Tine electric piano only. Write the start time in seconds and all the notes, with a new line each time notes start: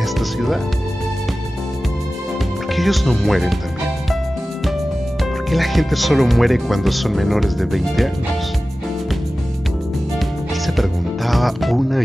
Already playing: G3 C4 E4 G#4 A4
0.04 G3 C4 E4 A4
0.45 G3 B3 F4 A4
0.52 C4
1.57 G3 C4 F4 A4
2.27 G3 C4 F4 C5
2.96 E3 G3 C4 G4
4.36 E3 G3 B3 C4 G4
5.19 E3 G3 C4 F#4
5.28 G4
6.59 E3 G3 B3 C4 G4
6.88 C5
7.02 E5
7.14 F3 A3 D4 E4 A4
8.82 F3 A3 D4 E4 A4
9.66 F3 A3 D4 E4 G4
9.73 A4
11.05 F3 A3 D4 E4 A4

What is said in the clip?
esta ciudad, ¿por qué ellos no mueren también? ¿Por qué la gente solo muere cuando son menores de 20 años? Él se preguntaba una